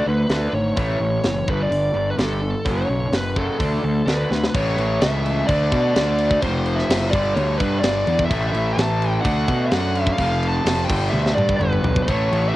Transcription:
0.06 picked electric bass D2, distorted electric guitar D3 A3, lead electric guitar B4
0.29 picked electric bass D2, distorted electric guitar D3 A3 D4, lead electric guitar B4, snare, open hi-hat
0.53 picked electric bass G#1, distorted electric guitar D3 A3, lead electric guitar C#5
0.76 picked electric bass A1, distorted electric guitar A2 E3 A3, lead electric guitar C#5, kick, open hi-hat
1.00 picked electric bass A1, distorted electric guitar A2 E3
1.24 picked electric bass F#1, distorted electric guitar A2 E3, snare, open hi-hat
1.48 picked electric bass G1, distorted electric guitar G2 D3 G3, lead electric guitar B4, kick
1.63 lead electric guitar D5
1.70 picked electric bass G1, distorted electric guitar G2 D3, open hi-hat
1.94 picked electric bass G1, distorted electric guitar G2 D3
2.10 lead electric guitar B4
2.17 picked electric bass G1, distorted electric guitar G2 D3 G3, snare, open hi-hat
2.23 lead electric guitar A4
2.42 distorted electric guitar G2 D3
2.65 picked electric bass F#1, distorted electric guitar F#2 C#3 F#3, kick, open hi-hat
2.69 lead electric guitar C#5
2.89 picked electric bass B1, distorted electric guitar F#2 C#3
3.13 picked electric bass F#1, distorted electric guitar F#2 C#3, lead electric guitar B4, snare, open hi-hat
3.36 distorted electric guitar F#2 C#3 F#3, lead electric guitar A4, kick
3.59 picked electric bass D2, distorted electric guitar D3 A3 D4, kick, open hi-hat
3.83 picked electric bass D2, distorted electric guitar D3 A3
4.06 picked electric bass D2, distorted electric guitar D3 A3 D4, lead electric guitar B4, snare, open hi-hat
4.31 picked electric bass D2, distorted electric guitar D3 A3, snare
4.44 snare
4.54 picked electric bass A1, distorted electric guitar A2 E3 A3, lead electric guitar C#5, kick, crash
4.77 picked electric bass A1, crash
5.01 picked electric bass C#2, lead electric guitar E5, snare, crash
5.26 crash
5.47 picked electric bass D2, distorted electric guitar D3 A3 D4, lead electric guitar D5, kick, crash
5.72 picked electric bass B2, kick, crash
5.95 picked electric bass D2, lead electric guitar D5, snare, crash
6.18 crash
6.31 kick
6.42 picked electric bass F1, distorted electric guitar F2 C3 F3, lead electric guitar C5, kick, crash
6.66 crash
6.76 lead electric guitar E5, snare
6.89 picked electric bass F#1, snare, crash
7.10 picked electric bass G1, distorted electric guitar G2 D3, lead electric guitar D5, kick, crash
7.15 distorted electric guitar G3
7.34 picked electric bass D2, lead electric guitar C#5, crash
7.58 picked electric bass G2, lead electric guitar B4, kick, crash
7.79 picked electric bass G1, lead electric guitar D5, crash
7.84 snare
8.07 picked electric bass E2, crash
8.19 kick
8.25 lead electric guitar E5
8.29 picked electric bass A1, distorted electric guitar A2 E3 A3, kick, crash
8.53 picked electric bass A1, crash
8.73 lead electric guitar A5
8.77 picked electric bass A1, snare, crash
9.02 crash
9.21 distorted electric guitar D3 A3, lead electric guitar F#5
9.25 picked electric bass D2, distorted electric guitar D4, kick, crash
9.48 picked electric bass B2, kick, crash
9.66 lead electric guitar F#5
9.71 picked electric bass F#2, snare, crash
9.95 crash
10.07 kick
10.13 lead electric guitar F5
10.18 picked electric bass F1, distorted electric guitar F2 C3 F3, kick, crash
10.43 crash
10.48 lead electric guitar A5
10.65 picked electric bass F1, snare, crash
10.85 distorted electric guitar G2 D3, lead electric guitar G5
10.90 picked electric bass G1, distorted electric guitar G3, kick, crash
11.09 picked electric bass D2, lead electric guitar E5
11.14 high tom
11.26 snare
11.35 picked electric bass G2, lead electric guitar D5, mid tom
11.49 kick
11.56 picked electric bass G1, lead electric guitar B4
11.61 mid tom
11.73 mid tom
11.83 picked electric bass B1, floor tom
11.96 kick
12.02 lead electric guitar C#5
12.07 picked electric bass A1, distorted electric guitar A2 E3 A3, kick, crash
12.31 picked electric bass A1, crash
12.49 lead electric guitar E5

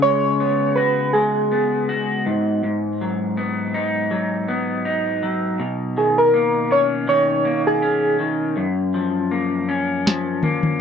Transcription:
Already playing: clean electric guitar C#3 B3
0.02 clean electric guitar G#3, synth keys C#5
0.40 clean electric guitar B3
0.76 clean electric guitar F#4, synth keys B4
1.13 clean electric guitar G#3, synth keys G#4
1.52 clean electric guitar B3
1.89 clean electric guitar F#4
2.26 clean electric guitar G#2
2.63 clean electric guitar G#2
3.01 clean electric guitar F#3
3.37 clean electric guitar B3
3.74 clean electric guitar D#4
4.11 clean electric guitar F#3
4.48 clean electric guitar B3
4.85 clean electric guitar D#4
5.23 clean electric guitar F#3
5.60 clean electric guitar B2
5.97 clean electric guitar D#3, synth keys G#4
6.18 synth keys A#4
6.34 clean electric guitar A#3
6.71 clean electric guitar C#4, synth keys C#5
7.08 clean electric guitar D#3, synth keys C#5
7.45 clean electric guitar A#3
7.67 synth keys G#4
7.82 clean electric guitar C#4
8.19 clean electric guitar D#3
8.57 clean electric guitar F#2
8.94 clean electric guitar F3
9.31 clean electric guitar A#3
9.69 clean electric guitar C#4
10.06 clean electric guitar F3, snare
10.43 clean electric guitar A#3, high tom
10.63 high tom

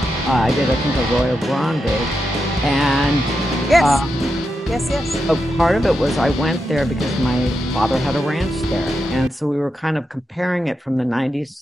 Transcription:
0.02 fingered electric bass E1, distorted electric guitar E2 B2 E3, kick, crash
0.26 fingered electric bass E1, distorted electric guitar E2 B2, snare, crash
0.49 fingered electric bass D2, distorted electric guitar D3 A3 D4, snare, crash
0.72 kick, crash
0.95 fingered electric bass E1, distorted electric guitar E2 B2 E3, kick, crash
1.19 kick, crash
1.41 snare, crash
1.64 crash
1.88 fingered electric bass E1, distorted electric guitar E2 B2 E3, kick, crash
2.11 fingered electric bass G1, distorted electric guitar G2 D3 G3, snare, crash
2.34 snare, crash
2.57 fingered electric bass B1, distorted electric guitar B2 F#3 B3, kick, crash
2.81 crash
3.03 fingered electric bass A#1, distorted electric guitar A#2 F3 A#3, kick, crash
3.28 lead electric guitar A#3, snare
3.39 snare
3.51 lead electric guitar B3, snare
3.62 snare
3.72 fingered electric bass E1, distorted electric guitar E2 B2 E3, kick, open hi-hat
3.95 fingered electric bass B1, distorted electric guitar B2 F#3 B3, lead electric guitar E4, kick, open hi-hat
4.19 fingered electric bass E1, distorted electric guitar E2 B2 E3, lead electric guitar E4, snare, open hi-hat
4.43 lead electric guitar G4, muted distorted electric guitar stroke, muted fingered electric bass stroke, open hi-hat
4.67 fingered electric bass E1, distorted electric guitar E2 B2, lead electric guitar E4, kick, open hi-hat
4.88 fingered electric bass G1, distorted electric guitar G2 D3 G3, lead electric guitar E4, kick, open hi-hat
5.12 fingered electric bass E1, distorted electric guitar E2 B2 E3, snare, open hi-hat
5.36 fingered electric bass E1, distorted electric guitar E2 B2, lead electric guitar E4, open hi-hat
5.59 fingered electric bass E1, distorted electric guitar E2 B2, lead electric guitar E4, kick, open hi-hat
5.83 fingered electric bass G1, distorted electric guitar G2 D3 G3, lead electric guitar D4, kick, open hi-hat
6.06 lead electric guitar B3, snare, open hi-hat
6.29 fingered electric bass E1, distorted electric guitar E2 B2 E3, kick, open hi-hat
6.53 muted fingered electric bass stroke, muted distorted electric guitar stroke, open hi-hat
6.62 lead electric guitar A3
6.76 fingered electric bass E1, distorted electric guitar E2 B2, lead electric guitar A3, open hi-hat
6.99 fingered electric bass D2, distorted electric guitar D3 A3 D4, lead electric guitar G3, snare, open hi-hat
7.23 fingered electric bass G1, distorted electric guitar G2 D3 G3, lead electric guitar B3, kick, open hi-hat
7.46 fingered electric bass E1, distorted electric guitar E2 B2 E3, kick, open hi-hat
7.70 fingered electric bass B1, distorted electric guitar B2 F#3 B3, lead electric guitar E4, open hi-hat
7.93 fingered electric bass E1, distorted electric guitar E2 B2 E3, snare, open hi-hat
8.17 lead electric guitar G4, muted fingered electric bass stroke, muted distorted electric guitar stroke, open hi-hat
8.40 fingered electric bass E1, distorted electric guitar E2 B2, lead electric guitar E4, kick, open hi-hat
8.63 fingered electric bass G1, distorted electric guitar G2 D3 G3, kick, open hi-hat
8.86 fingered electric bass E1, distorted electric guitar E2 B2 E3, snare, open hi-hat
9.09 fingered electric bass E1, distorted electric guitar E2 B2, lead electric guitar G4, open hi-hat

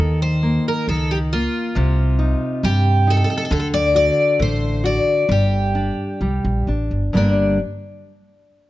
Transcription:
Already playing: upright bass D#2, nylon-string guitar D#3, twelve-string acoustic guitar A4
0.22 twelve-string acoustic guitar C5
0.43 nylon-string guitar A#3
0.68 twelve-string acoustic guitar A#4
0.88 upright bass C#2, nylon-string guitar D#3, twelve-string acoustic guitar A4
1.11 twelve-string acoustic guitar G4
1.33 nylon-string guitar A#3, twelve-string acoustic guitar F4
1.75 upright bass C2, nylon-string guitar C3
2.19 nylon-string guitar D#4
2.63 upright bass G2, nylon-string guitar G3, twelve-string acoustic guitar G4
3.07 nylon-string guitar D#4, twelve-string acoustic guitar A4
3.17 twelve-string acoustic guitar A4
3.24 twelve-string acoustic guitar A4
3.30 twelve-string acoustic guitar A4
3.38 twelve-string acoustic guitar A4
3.45 twelve-string acoustic guitar A4
3.51 upright bass D2, nylon-string guitar D3, twelve-string acoustic guitar A4
3.60 twelve-string acoustic guitar A4
3.74 twelve-string acoustic guitar D5
3.95 nylon-string guitar F#4, twelve-string acoustic guitar D5
4.39 upright bass A1, nylon-string guitar A3, twelve-string acoustic guitar C5
4.84 nylon-string guitar F#4, twelve-string acoustic guitar D5
5.29 upright bass G1, nylon-string guitar G3, twelve-string acoustic guitar G4
5.75 nylon-string guitar D4
6.21 upright bass C2, nylon-string guitar G3
6.45 upright bass A#1
6.67 upright bass A1, nylon-string guitar D4
6.91 upright bass G1
7.13 upright bass G1, nylon-string guitar G2 D3 G3 A#3, twelve-string acoustic guitar D4

